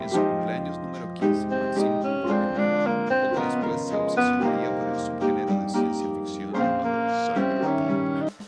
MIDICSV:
0, 0, Header, 1, 7, 480
1, 0, Start_track
1, 0, Key_signature, -4, "minor"
1, 0, Tempo, 534236
1, 124, Time_signature, 4, 2, 24, 8
1, 7446, End_track
2, 0, Start_track
2, 0, Title_t, "String section"
2, 0, Program_c, 0, 48
2, 0, Note_on_c, 0, 70, 69
2, 0, Note_on_c, 0, 76, 61
2, 0, Note_on_c, 0, 79, 68
2, 0, Note_on_c, 0, 84, 71
2, 112, Note_off_c, 0, 76, 0
2, 115, Note_off_c, 0, 70, 0
2, 115, Note_off_c, 0, 79, 0
2, 116, Note_off_c, 0, 84, 0
2, 7446, End_track
3, 0, Start_track
3, 0, Title_t, "Grand piano"
3, 0, Program_c, 1, 0
3, 0, Control_c, 1, 64, 127
3, 0, Note_on_c, 1, 55, 42
3, 0, Note_on_c, 1, 58, 38
3, 0, Note_on_c, 1, 64, 48
3, 0, Note_on_c, 1, 76, 70
3, 102, Note_on_c, 1, 67, 51
3, 134, Control_c, 1, 64, 0
3, 137, Note_off_c, 1, 55, 0
3, 137, Note_off_c, 1, 76, 0
3, 139, Note_off_c, 1, 58, 0
3, 139, Note_on_c, 1, 72, 52
3, 143, Note_off_c, 1, 64, 0
3, 154, Note_on_c, 1, 75, 62
3, 316, Control_c, 1, 64, 127
3, 1997, Note_off_c, 1, 67, 0
3, 2013, Note_on_c, 1, 65, 45
3, 2016, Note_off_c, 1, 72, 0
3, 2023, Note_off_c, 1, 75, 0
3, 2035, Note_on_c, 1, 68, 43
3, 2053, Note_on_c, 1, 72, 45
3, 2054, Control_c, 1, 64, 0
3, 2071, Note_on_c, 1, 74, 52
3, 2220, Control_c, 1, 64, 127
3, 2957, Note_off_c, 1, 65, 0
3, 2971, Note_on_c, 1, 65, 46
3, 2980, Note_off_c, 1, 68, 0
3, 2989, Note_on_c, 1, 70, 41
3, 2990, Note_off_c, 1, 72, 0
3, 2999, Note_off_c, 1, 74, 0
3, 3015, Control_c, 1, 64, 0
3, 3027, Note_on_c, 1, 75, 52
3, 3177, Control_c, 1, 64, 127
3, 3929, Note_off_c, 1, 65, 0
3, 3938, Note_off_c, 1, 70, 0
3, 3946, Note_on_c, 1, 67, 49
3, 3957, Note_off_c, 1, 75, 0
3, 3961, Note_on_c, 1, 70, 42
3, 3978, Control_c, 1, 64, 0
3, 3979, Note_on_c, 1, 72, 45
3, 3999, Note_on_c, 1, 75, 55
3, 4142, Control_c, 1, 64, 127
3, 5840, Note_off_c, 1, 67, 0
3, 5847, Note_on_c, 1, 68, 45
3, 5848, Note_off_c, 1, 70, 0
3, 5856, Note_off_c, 1, 72, 0
3, 5867, Note_off_c, 1, 75, 0
3, 5869, Note_on_c, 1, 72, 44
3, 5896, Control_c, 1, 64, 0
3, 5902, Note_on_c, 1, 77, 56
3, 6037, Control_c, 1, 64, 127
3, 6807, Note_off_c, 1, 68, 0
3, 6814, Note_on_c, 1, 67, 47
3, 6818, Note_off_c, 1, 72, 0
3, 6835, Note_off_c, 1, 77, 0
3, 6836, Note_on_c, 1, 70, 42
3, 6855, Note_on_c, 1, 73, 43
3, 6856, Control_c, 1, 64, 0
3, 6870, Note_on_c, 1, 76, 48
3, 7014, Control_c, 1, 64, 127
3, 7446, Note_off_c, 1, 67, 0
3, 7446, Note_off_c, 1, 70, 0
3, 7446, Note_off_c, 1, 73, 0
3, 7446, Note_off_c, 1, 76, 0
3, 7446, End_track
4, 0, Start_track
4, 0, Title_t, "Nylon-string guitar"
4, 0, Program_c, 2, 24
4, 0, Note_on_c, 2, 48, 59
4, 0, Note_on_c, 2, 64, 53
4, 0, Note_on_c, 2, 67, 64
4, 91, Note_off_c, 2, 67, 0
4, 92, Note_off_c, 2, 64, 0
4, 104, Note_off_c, 2, 48, 0
4, 123, Note_on_c, 2, 53, 57
4, 126, Note_on_c, 2, 56, 50
4, 129, Note_on_c, 2, 63, 53
4, 133, Note_on_c, 2, 67, 63
4, 770, Note_off_c, 2, 56, 0
4, 772, Note_off_c, 2, 63, 0
4, 773, Note_off_c, 2, 67, 0
4, 1060, Note_off_c, 2, 53, 0
4, 1088, Note_on_c, 2, 48, 60
4, 1092, Note_on_c, 2, 63, 59
4, 1093, Note_on_c, 2, 56, 51
4, 1098, Note_on_c, 2, 67, 64
4, 1530, Note_off_c, 2, 56, 0
4, 1531, Note_off_c, 2, 63, 0
4, 1532, Note_off_c, 2, 67, 0
4, 1579, Note_on_c, 2, 56, 57
4, 1582, Note_on_c, 2, 63, 48
4, 1585, Note_on_c, 2, 67, 58
4, 1895, Note_off_c, 2, 56, 0
4, 1895, Note_off_c, 2, 63, 0
4, 1897, Note_off_c, 2, 67, 0
4, 2023, Note_off_c, 2, 48, 0
4, 2052, Note_on_c, 2, 50, 54
4, 2052, Note_on_c, 2, 56, 54
4, 2057, Note_on_c, 2, 60, 55
4, 2062, Note_on_c, 2, 65, 54
4, 2189, Note_off_c, 2, 56, 0
4, 2192, Note_off_c, 2, 60, 0
4, 2194, Note_off_c, 2, 65, 0
4, 2298, Note_on_c, 2, 56, 66
4, 2302, Note_on_c, 2, 60, 58
4, 2305, Note_on_c, 2, 65, 64
4, 2984, Note_off_c, 2, 50, 0
4, 2992, Note_off_c, 2, 56, 0
4, 2994, Note_off_c, 2, 60, 0
4, 2996, Note_off_c, 2, 65, 0
4, 3018, Note_on_c, 2, 49, 53
4, 3019, Note_on_c, 2, 59, 54
4, 3022, Note_on_c, 2, 65, 54
4, 3025, Note_on_c, 2, 70, 67
4, 3152, Note_off_c, 2, 59, 0
4, 3155, Note_off_c, 2, 65, 0
4, 3156, Note_off_c, 2, 70, 0
4, 3253, Note_on_c, 2, 59, 59
4, 3256, Note_on_c, 2, 65, 60
4, 3261, Note_on_c, 2, 70, 65
4, 3931, Note_off_c, 2, 59, 0
4, 3933, Note_off_c, 2, 65, 0
4, 3934, Note_off_c, 2, 70, 0
4, 3948, Note_off_c, 2, 49, 0
4, 3968, Note_on_c, 2, 48, 55
4, 3971, Note_on_c, 2, 58, 56
4, 3975, Note_on_c, 2, 63, 56
4, 3975, Note_on_c, 2, 67, 57
4, 4649, Note_off_c, 2, 58, 0
4, 4650, Note_off_c, 2, 63, 0
4, 4652, Note_off_c, 2, 67, 0
4, 4678, Note_on_c, 2, 58, 57
4, 4684, Note_on_c, 2, 63, 56
4, 4688, Note_on_c, 2, 67, 63
4, 4903, Note_off_c, 2, 48, 0
4, 4926, Note_on_c, 2, 55, 59
4, 5123, Note_off_c, 2, 58, 0
4, 5127, Note_off_c, 2, 63, 0
4, 5127, Note_off_c, 2, 67, 0
4, 5154, Note_on_c, 2, 58, 55
4, 5158, Note_on_c, 2, 63, 59
4, 5167, Note_on_c, 2, 67, 67
4, 5841, Note_off_c, 2, 58, 0
4, 5843, Note_off_c, 2, 63, 0
4, 5848, Note_off_c, 2, 67, 0
4, 5862, Note_off_c, 2, 55, 0
4, 5877, Note_on_c, 2, 58, 55
4, 5880, Note_on_c, 2, 61, 50
4, 5883, Note_on_c, 2, 72, 59
4, 5887, Note_on_c, 2, 68, 57
4, 6359, Note_off_c, 2, 61, 0
4, 6360, Note_off_c, 2, 68, 0
4, 6361, Note_off_c, 2, 72, 0
4, 6601, Note_off_c, 2, 58, 0
4, 6605, Note_on_c, 2, 55, 56
4, 6611, Note_on_c, 2, 61, 56
4, 6612, Note_on_c, 2, 64, 71
4, 6842, Note_on_c, 2, 51, 57
4, 7048, Note_off_c, 2, 55, 0
4, 7049, Note_off_c, 2, 61, 0
4, 7051, Note_off_c, 2, 64, 0
4, 7085, Note_on_c, 2, 55, 51
4, 7086, Note_on_c, 2, 61, 55
4, 7446, Note_off_c, 2, 51, 0
4, 7446, Note_off_c, 2, 55, 0
4, 7446, Note_off_c, 2, 61, 0
4, 7446, End_track
5, 0, Start_track
5, 0, Title_t, "Tenor saxophone"
5, 0, Program_c, 3, 66
5, 1355, Note_on_c, 3, 60, 83
5, 1607, Note_on_c, 3, 63, 72
5, 1621, Note_off_c, 3, 60, 0
5, 1822, Note_off_c, 3, 63, 0
5, 1828, Note_on_c, 3, 61, 73
5, 2089, Note_on_c, 3, 60, 75
5, 2103, Note_off_c, 3, 61, 0
5, 2322, Note_on_c, 3, 62, 90
5, 2335, Note_off_c, 3, 60, 0
5, 2575, Note_on_c, 3, 58, 75
5, 2588, Note_off_c, 3, 62, 0
5, 2781, Note_off_c, 3, 58, 0
5, 2786, Note_on_c, 3, 60, 95
5, 3041, Note_on_c, 3, 59, 79
5, 3054, Note_off_c, 3, 60, 0
5, 3263, Note_off_c, 3, 59, 0
5, 3271, Note_on_c, 3, 51, 44
5, 3415, Note_off_c, 3, 51, 0
5, 3522, Note_on_c, 3, 56, 64
5, 3737, Note_off_c, 3, 56, 0
5, 3743, Note_on_c, 3, 59, 92
5, 3987, Note_on_c, 3, 58, 74
5, 4001, Note_off_c, 3, 59, 0
5, 4937, Note_off_c, 3, 58, 0
5, 5923, Note_on_c, 3, 60, 65
5, 6129, Note_off_c, 3, 60, 0
5, 6149, Note_on_c, 3, 58, 81
5, 6631, Note_on_c, 3, 60, 79
5, 6644, Note_off_c, 3, 58, 0
5, 6889, Note_on_c, 3, 61, 66
5, 6902, Note_off_c, 3, 60, 0
5, 7383, Note_on_c, 3, 63, 69
5, 7396, Note_off_c, 3, 61, 0
5, 7446, Note_off_c, 3, 63, 0
5, 7446, End_track
6, 0, Start_track
6, 0, Title_t, "Upright bass"
6, 0, Program_c, 4, 32
6, 120, Note_on_c, 4, 41, 92
6, 806, Note_off_c, 4, 41, 0
6, 843, Note_on_c, 4, 36, 72
6, 1067, Note_off_c, 4, 36, 0
6, 1072, Note_on_c, 4, 36, 87
6, 1301, Note_off_c, 4, 36, 0
6, 1318, Note_on_c, 4, 36, 77
6, 2005, Note_off_c, 4, 36, 0
6, 2030, Note_on_c, 4, 38, 96
6, 2721, Note_off_c, 4, 38, 0
6, 2759, Note_on_c, 4, 44, 83
6, 2985, Note_off_c, 4, 44, 0
6, 3000, Note_on_c, 4, 37, 94
6, 3226, Note_off_c, 4, 37, 0
6, 3238, Note_on_c, 4, 32, 74
6, 3926, Note_off_c, 4, 32, 0
6, 3962, Note_on_c, 4, 36, 98
6, 4648, Note_off_c, 4, 36, 0
6, 4681, Note_on_c, 4, 43, 80
6, 4906, Note_off_c, 4, 43, 0
6, 4919, Note_on_c, 4, 43, 98
6, 5145, Note_off_c, 4, 43, 0
6, 5165, Note_on_c, 4, 43, 81
6, 5849, Note_off_c, 4, 43, 0
6, 5877, Note_on_c, 4, 34, 97
6, 6566, Note_off_c, 4, 34, 0
6, 6591, Note_on_c, 4, 41, 74
6, 6821, Note_off_c, 4, 41, 0
6, 6830, Note_on_c, 4, 39, 92
6, 7061, Note_off_c, 4, 39, 0
6, 7071, Note_on_c, 4, 34, 75
6, 7446, Note_off_c, 4, 34, 0
6, 7446, End_track
7, 0, Start_track
7, 0, Title_t, "Drums"
7, 120, Note_on_c, 9, 82, 62
7, 210, Note_off_c, 9, 82, 0
7, 367, Note_on_c, 9, 82, 25
7, 457, Note_off_c, 9, 82, 0
7, 843, Note_on_c, 9, 82, 56
7, 933, Note_off_c, 9, 82, 0
7, 1091, Note_on_c, 9, 82, 59
7, 1180, Note_off_c, 9, 82, 0
7, 1338, Note_on_c, 9, 82, 24
7, 1428, Note_off_c, 9, 82, 0
7, 1565, Note_on_c, 9, 82, 47
7, 1655, Note_off_c, 9, 82, 0
7, 1806, Note_on_c, 9, 82, 52
7, 1896, Note_off_c, 9, 82, 0
7, 2041, Note_on_c, 9, 82, 60
7, 2131, Note_off_c, 9, 82, 0
7, 2283, Note_on_c, 9, 82, 26
7, 2373, Note_off_c, 9, 82, 0
7, 2515, Note_on_c, 9, 82, 53
7, 2605, Note_off_c, 9, 82, 0
7, 2753, Note_on_c, 9, 82, 58
7, 2843, Note_off_c, 9, 82, 0
7, 2996, Note_on_c, 9, 82, 58
7, 3085, Note_off_c, 9, 82, 0
7, 3239, Note_on_c, 9, 82, 27
7, 3329, Note_off_c, 9, 82, 0
7, 3478, Note_on_c, 9, 82, 50
7, 3568, Note_off_c, 9, 82, 0
7, 3715, Note_on_c, 9, 82, 53
7, 3805, Note_off_c, 9, 82, 0
7, 3958, Note_on_c, 9, 82, 55
7, 4047, Note_off_c, 9, 82, 0
7, 4193, Note_on_c, 9, 82, 26
7, 4283, Note_off_c, 9, 82, 0
7, 4433, Note_on_c, 9, 82, 52
7, 4523, Note_off_c, 9, 82, 0
7, 4679, Note_on_c, 9, 82, 57
7, 4769, Note_off_c, 9, 82, 0
7, 4915, Note_on_c, 9, 82, 61
7, 5005, Note_off_c, 9, 82, 0
7, 5161, Note_on_c, 9, 82, 25
7, 5251, Note_off_c, 9, 82, 0
7, 5390, Note_on_c, 9, 82, 50
7, 5480, Note_off_c, 9, 82, 0
7, 5636, Note_on_c, 9, 82, 53
7, 5726, Note_off_c, 9, 82, 0
7, 5882, Note_on_c, 9, 82, 61
7, 5971, Note_off_c, 9, 82, 0
7, 6125, Note_on_c, 9, 82, 25
7, 6215, Note_off_c, 9, 82, 0
7, 6364, Note_on_c, 9, 82, 50
7, 6454, Note_off_c, 9, 82, 0
7, 6606, Note_on_c, 9, 82, 62
7, 6696, Note_off_c, 9, 82, 0
7, 6848, Note_on_c, 9, 82, 56
7, 6938, Note_off_c, 9, 82, 0
7, 7094, Note_on_c, 9, 82, 28
7, 7184, Note_off_c, 9, 82, 0
7, 7446, End_track
0, 0, End_of_file